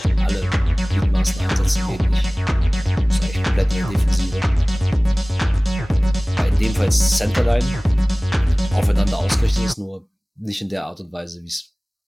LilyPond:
<<
  \new Staff \with { instrumentName = "Acid bass" } { \clef bass \time 4/4 \key e \mixolydian \tempo 4 = 123 fis,16 fis16 fis16 fis,16 fis,16 e,16 fis16 fis,16 r16 fis16 fis16 fis,16 r16 fis,16 fis16 fis,16 | fis,16 fis16 fis16 fis,16 r16 e,16 fis16 fis,16 fis,16 fis16 fis16 fis,16 fis,16 fis,16 fis16 fis,16 | fis,16 fis16 fis16 fis,16 fis,16 e,16 fis16 fis,16 r16 fis16 fis16 fis,16 fis,16 fis,16 fis16 fis,16 | fis,16 fis16 fis16 fis,16 fis,16 e,16 fis16 fis,16 r16 fis16 fis16 fis,16 fis,16 fis,16 fis16 fis,16 |
fis,16 fis16 fis16 fis,16 fis,16 e,16 fis16 fis,16 r16 fis16 fis16 fis,16 fis,16 fis,16 fis16 fis,16 | }
  \new DrumStaff \with { instrumentName = "Drums" } \drummode { \time 4/4 bd8 hho8 <hc bd>8 hho8 bd8 hho8 <hc bd>8 hho8 | bd8 hho8 <hc bd>8 hho8 bd8 hho8 <hc bd>8 hho8 | bd8 hho8 <hc bd>8 hho8 bd8 hho8 <hc bd>8 hho8 | bd8 hho8 <hc bd>8 hho8 bd8 hho8 <hc bd>8 hho8 |
bd8 hho8 <hc bd>8 hho8 bd8 hho8 <hc bd>8 hho8 | }
>>